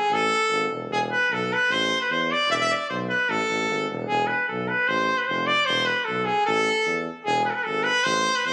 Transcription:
Already playing: G#4
0.10 A1 A4
0.50 G#1
0.70 E1
0.90 E1 G#4
1.12 B4
1.30 B1 A4
1.53 B4
1.70 A1 C5
2.02 B4
2.11 E2 C5
2.31 D5
2.49 E1 D5 E5
2.61 E5
2.70 D5
2.90 B1 C5
3.09 B4
3.29 A1 A4
3.50 A1
3.70 G#1
3.89 E1
4.07 E1 G#4
4.27 B4
4.48 B1 A4
4.68 B4
4.88 A1 C5
5.18 B4
5.27 F1 C5
5.46 D5
5.65 E1 C5
5.86 B4
6.05 B1 A4
6.25 G#4
6.46 A1 A4
6.86 E2
7.25 E1 G#4
7.45 B4
7.50 A4 B4
7.63 G#1 A4
7.83 B4
8.04 A1 C5
8.36 B4
8.45 E2 C5

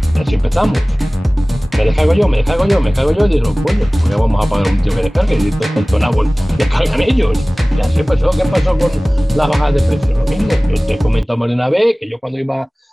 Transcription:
0.03 D#2, closed hi-hat, open hi-hat, cabasa
0.15 D#3, snare, closed hi-hat, mid tom, cabasa
0.27 F#2, kick, closed hi-hat, high conga, cabasa
0.40 D#2, closed hi-hat
0.52 D#1 F2, snare, closed hi-hat, open hi-hat, cabasa
0.64 A#2, snare, closed hi-hat, mid tom, high conga, cabasa
0.76 D#2, kick, snare, clap, closed hi-hat, cabasa
0.88 D#2, closed hi-hat, mid tom
1.00 D#1 D#3, snare, clap, closed hi-hat, open hi-hat, high conga, cabasa
1.13 F#2, closed hi-hat, cabasa
1.25 D#2, kick, closed hi-hat, cabasa
1.37 F2, open hi-hat, high conga
1.49 D#1 A#2, closed hi-hat, open hi-hat, mid tom, cabasa
1.62 D#2, closed hi-hat, cabasa
1.73 D#2, kick, snare, clap, closed hi-hat, high conga, cabasa
1.86 D#3, snare
1.98 D#2 F#2, closed hi-hat, open hi-hat, cabasa
2.10 D#2, snare, closed hi-hat, mid tom, high conga, cabasa
2.22 F2, kick, closed hi-hat, cabasa
2.35 A#2, closed hi-hat
2.46 D#1 D#2, closed hi-hat, open hi-hat, high conga, cabasa
2.59 D#2, snare, closed hi-hat, mid tom, cabasa
2.71 D#3, kick, snare, clap, closed hi-hat, cabasa
2.83 F#2, closed hi-hat, mid tom, high conga
2.95 D#1 D#2, closed hi-hat, open hi-hat, cabasa
3.07 F2, closed hi-hat, cabasa
3.19 A#2, kick, closed hi-hat, high conga, cabasa
3.32 D#2, closed hi-hat
3.44 D#1 D#2, closed hi-hat, open hi-hat, mid tom, cabasa
3.57 D#3, closed hi-hat, high conga, cabasa
3.68 F#2, kick, snare, clap, open hi-hat, cabasa
3.81 D#2, snare
3.93 D#2 F2, snare, closed hi-hat, open hi-hat, high conga, cabasa
3.99 snare, closed hi-hat
4.05 A#2, snare, closed hi-hat, mid tom, cabasa
4.11 snare, closed hi-hat
4.17 D#2, kick, closed hi-hat, cabasa
4.30 D#2, closed hi-hat, high conga
4.41 D#1 D#3, snare, closed hi-hat, open hi-hat, cabasa
4.54 F#2, snare, closed hi-hat, mid tom, cabasa
4.66 D#2, kick, snare, clap, closed hi-hat, high conga, cabasa
4.79 F2, closed hi-hat, mid tom
4.90 D#1 A#2, snare, clap, closed hi-hat, open hi-hat, cabasa
5.03 D#2, closed hi-hat, high conga, cabasa
5.15 D#2, kick, snare, closed hi-hat, cabasa
5.21 snare, closed hi-hat
5.27 D#3, snare, closed hi-hat, open hi-hat
5.33 snare, closed hi-hat
5.39 D#1, snare, closed hi-hat, open hi-hat, mid tom, high conga, cabasa
5.52 D#3, closed hi-hat, cabasa
5.63 D#3, snare, clap, closed hi-hat, cabasa
5.76 D#2, snare, closed hi-hat, high conga
5.88 C#2 F#2, closed hi-hat, open hi-hat, cabasa
6.01 D#2, snare, closed hi-hat, mid tom, cabasa
6.12 D#2 F#3 D#4 C#5, kick, closed hi-hat, ride, cabasa
6.25 D#3, closed hi-hat, high conga
6.37 D#1 F#2, closed hi-hat, open hi-hat, ride, cabasa
6.49 D#2, snare, closed hi-hat, mid tom, cabasa
6.61 F2, kick, snare, clap, closed hi-hat, ride, high conga, cabasa
6.74 A#2, closed hi-hat, mid tom
6.85 D#1 D#3, closed hi-hat, open hi-hat, ride, cabasa
6.98 D#2, closed hi-hat, high conga, cabasa
7.10 D#3, kick, closed hi-hat, ride, cabasa
7.23 F#2, closed hi-hat
7.34 D#1 D#2, closed hi-hat, open hi-hat, mid tom, ride, high conga, cabasa
7.47 F2, closed hi-hat, cabasa
7.59 A#2, kick, snare, clap, open hi-hat, ride, cabasa
7.71 D#3, snare, high conga
7.83 D#2, closed hi-hat, open hi-hat, ride, cabasa
7.95 D#3, snare, closed hi-hat, mid tom, cabasa
8.08 F#2, kick, closed hi-hat, ride, high conga, cabasa
8.20 D#2, closed hi-hat
8.32 D#1 F2, snare, closed hi-hat, open hi-hat, ride, cabasa
8.44 A#2, snare, closed hi-hat, mid tom, high conga, cabasa
8.56 D#3, kick, snare, clap, closed hi-hat, ride, cabasa
8.69 D#2, closed hi-hat, mid tom
8.81 D#1 D#3, snare, clap, closed hi-hat, open hi-hat, ride, high conga, cabasa
8.93 F#2, closed hi-hat, cabasa
9.05 D#2, kick, closed hi-hat, ride, cabasa
9.17 F2, open hi-hat, high conga
9.30 D#1 A#2, closed hi-hat, open hi-hat, mid tom, ride, cabasa
9.42 D#3, closed hi-hat, cabasa
9.53 D#2, kick, snare, clap, closed hi-hat, ride, high conga, cabasa
9.66 D#3, snare
9.78 D#2 F#2, closed hi-hat, open hi-hat, ride, cabasa
9.91 D#2, snare, closed hi-hat, mid tom, high conga, cabasa
10.03 F2, kick, closed hi-hat, ride, cabasa
10.15 A#2, closed hi-hat
10.27 D#1 D#3, closed hi-hat, open hi-hat, ride, high conga, cabasa
10.39 D#2, snare, closed hi-hat, mid tom, cabasa
10.51 D#3, kick, snare, clap, closed hi-hat, ride, cabasa
10.64 F#2, closed hi-hat, mid tom, high conga
10.76 D#1 D#2, closed hi-hat, open hi-hat, ride, cabasa
10.88 F2, closed hi-hat, cabasa
11.00 A#2, kick, closed hi-hat, ride, high conga, cabasa
11.13 D#3, closed hi-hat

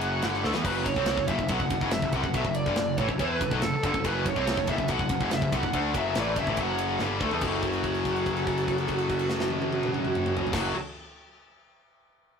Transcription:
Already playing: F#1 F#2 C#3 F#3 E4 A4 F#5
0.01 ride
0.22 G1 G2 D3 G3, snare, ride
0.34 snare
0.44 D2 D3 A3 A4, snare
0.54 E2 E3 B3, snare
0.64 F#1 F#2 C#3 F#3 F#4 A4 B4, kick, crash
0.85 F#1 F#2 C#3 C#5, kick, ride
0.96 C2 C3 G3 C4, kick
1.06 snare, ride
1.17 F#1 F#2 C#3, kick
1.28 F#1 F#2 C#3 E5, kick, ride
1.39 F#1 F#2 C#3, kick
1.48 B1 B2 F#3 F#5, kick, ride
1.59 F#1 F#2 C#3, kick
1.70 F#1 F#2 C#3, kick, ride
1.81 F#1 F#2 C#3, kick
1.91 F#1 F#2 C#3 E5, snare, ride
2.02 F#1 F#2 C#3, kick
2.12 C2 C3 G3 F#5, kick, ride
2.23 F#1 F#2 C#3, kick
2.34 B1 B2 F#3 E5, kick, ride
2.44 F#1 F#2 C#3, kick
2.54 D5, ride
2.66 G1 G2 D3, kick
2.76 F#1 F#2 C#3, snare, ride
2.98 A1 A2 E3 C#5, kick, ride
3.09 F#1 F#2 C#3, kick
3.19 E2 E3 B3 E4 B4, kick, ride
3.41 F#1 F#2 C#3, kick, ride
3.51 B1 B2 F#3, kick
3.61 F#1 F#2 C#3 A4, snare, ride
3.74 muted distorted electric guitar stroke, muted picked electric bass stroke
3.83 G1 G2 D3 A4, kick, ride
3.94 F#1 F#2 C#3, kick
4.04 F#1 F#2 C#3 F#3 B4, kick, ride
4.25 F#1 F#2 C#3 C#5, kick, ride
4.36 C2 C3 G3 C4, kick
4.47 snare, ride
4.57 F#1 F#2 C#3, kick
4.67 F#1 F#2 C#3 E5, kick, ride
4.78 F#1 F#2 C#3, kick
4.88 B1 B2 F#3 F#5, kick, ride
4.99 F#1 F#2 C#3, kick
5.09 F#1 F#2 C#3, kick, ride
5.21 F#1 F#2 C#3, kick
5.31 F#1 F#2 C#3 E5, snare, ride
5.41 F#1 F#2 C#3, kick
5.52 C2 C3 G3 F#5, kick, ride
5.63 F#1 F#2 C#3, kick
5.73 D2 D3 A3 D4, kick, ride
5.94 F#1 F#2 C#3 F#3 E5, kick, ride
6.15 A1 A2 E3 A3, snare, ride
6.19 D5
6.36 F#1 F#2 C#3 E5, kick, ride
6.47 A1 A2 E3, kick
6.57 F#1 F#2 C#3 F#3 F#5, kick, ride
6.78 ride
6.99 G1 G2 D3 G3, snare
7.21 D2 D3 A3, kick
7.26 A4
7.31 E2 E3 B3, floor tom
7.41 F#1 F#2 C#3 F#4, kick, crash
7.45 F#3 C#4 F#4 A4
7.62 kick, crash
7.73 crash
7.83 kick, crash
7.95 crash
8.05 kick, crash
8.16 crash
8.26 kick, crash
8.37 crash
8.47 kick, crash
8.58 crash
8.68 kick, crash
8.78 crash
8.88 kick, crash
8.98 crash
9.09 kick, crash
9.19 crash
9.30 snare
9.40 snare
9.50 high tom
9.62 high tom
9.73 high tom
9.83 mid tom
9.94 mid tom
10.05 mid tom
10.15 mid tom
10.26 mid tom
10.37 floor tom
10.47 floor tom
10.52 F#1 F#2 C#3 F#3 C#4 F#4 A4, kick, snare, crash
10.56 F#3

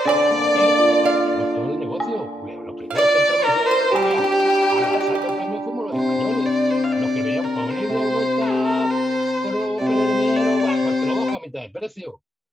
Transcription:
0.05 D3 D5, high woodblock
0.30 A#3
0.54 D4
0.78 F4
1.04 A#4 F5, low woodblock
2.00 high woodblock
2.90 F5
2.95 D5, low woodblock
3.44 A#4
3.66 C5
3.71 C5
3.91 G3 G4 G5, high woodblock
3.96 G4
4.02 G4
4.11 G4
4.18 D4 G4
4.24 G4
4.32 G4
4.40 G4
4.50 G4
4.55 G4
4.62 G4
4.70 G4
4.78 G4
4.84 G4
4.93 G4, low woodblock
5.01 G4
5.07 G4
5.15 G4
5.22 G4
5.29 G4
5.92 C3 C5
6.46 D5
6.71 C5
6.84 F5
6.93 D5
7.44 A#4
7.71 C5
7.89 C3
7.94 C5
8.42 G4
8.65 A#4
8.91 C5
9.78 C3 D5
9.87 C5
10.37 D5
10.60 C5
11.28 G5

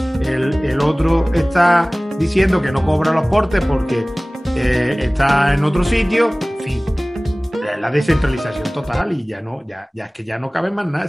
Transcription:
Already playing: C4 D#4 G4 A#4
0.00 C4
0.14 A#1 A#3, kick, closed hi-hat, shaker
0.24 D#4, muted clean electric guitar stroke, snare, closed hi-hat, shaker
0.42 G3, shaker
0.52 C2 G3 D#4, kick, closed hi-hat
0.70 closed hi-hat, shaker
0.80 A#1 A#3 C#4, snare, clap, closed hi-hat, shaker
0.99 A#1, muted clean electric guitar stroke, shaker
1.08 A#1 C4 C#4 F4 G4, closed hi-hat, shaker
1.17 G#4
1.26 A#3, closed hi-hat, shaker
1.36 C#4 F4, kick, closed hi-hat, shaker
1.55 shaker
1.65 A#3 D#4, closed hi-hat
1.83 A#1, muted clean electric guitar stroke, closed hi-hat, shaker
1.92 G#3, snare, clap, closed hi-hat, shaker
2.11 C#4, shaker
2.20 A#1, muted clean electric guitar stroke, kick, open hi-hat, shaker
2.39 A#1 A#3, kick, closed hi-hat, shaker
2.49 G#3, muted clean electric guitar stroke, snare, closed hi-hat, shaker
2.67 F2 G#3, shaker
2.76 F2 G3 G#3, kick, closed hi-hat
2.95 closed hi-hat, shaker
3.05 A#3, snare, clap, closed hi-hat, shaker
3.23 A#2, muted clean electric guitar stroke, kick, shaker
3.33 kick, closed hi-hat, shaker
3.50 G1 A#3, closed hi-hat, shaker
3.61 G#1 A#3 C4 D#4 F4 G4, kick, closed hi-hat, tambourine, shaker
3.79 shaker
3.89 A#3 D#4, closed hi-hat, tambourine
4.07 G1, muted clean electric guitar stroke, closed hi-hat, shaker
4.17 snare, clap, closed hi-hat, tambourine, shaker
4.35 C4, shaker
4.45 G1 C4, muted clean electric guitar stroke, kick, open hi-hat, tambourine, shaker
4.63 G1 A#3, kick, closed hi-hat, shaker
4.73 D#4, muted clean electric guitar stroke, snare, closed hi-hat, tambourine, shaker
4.91 G#3, shaker
5.01 G#1 G#3, kick, closed hi-hat, tambourine
5.19 closed hi-hat, shaker
5.29 G1 G3 A#3, snare, clap, closed hi-hat, tambourine, shaker
5.47 G1, muted clean electric guitar stroke, shaker
5.57 closed hi-hat, shaker
5.75 E1 A#3, closed hi-hat, shaker
5.85 F1 A3 C4 D#4 F4 G4, kick, closed hi-hat, tambourine, shaker
6.04 shaker
6.13 D#4, closed hi-hat, tambourine, shaker
6.31 F1, muted clean electric guitar stroke, closed hi-hat, shaker
6.41 G4, snare, clap, closed hi-hat, tambourine, shaker
6.60 C4, shaker
6.69 F1, muted clean electric guitar stroke, kick, open hi-hat, tambourine, shaker
6.87 F1 A3, kick, closed hi-hat, shaker
6.97 F4, muted clean electric guitar stroke, snare, closed hi-hat, tambourine, shaker
7.16 C2 G#3, shaker
7.25 C2 G#3, kick, closed hi-hat, tambourine, shaker
7.44 closed hi-hat, shaker
7.53 A3 C5
7.72 muted clean electric guitar stroke
8.00 A3
8.09 G#1 A#3 C4 D#4 F4 D#5, kick, closed hi-hat, crash, tambourine, shaker
8.28 muted clean electric guitar stroke, shaker
8.37 C4 D#5, closed hi-hat, tambourine
8.56 A#1 D#4, closed hi-hat, shaker
8.65 C4, snare, clap, closed hi-hat, tambourine, shaker
8.83 A#1, muted clean electric guitar stroke, shaker
8.93 A#1 C5, kick, closed hi-hat, tambourine

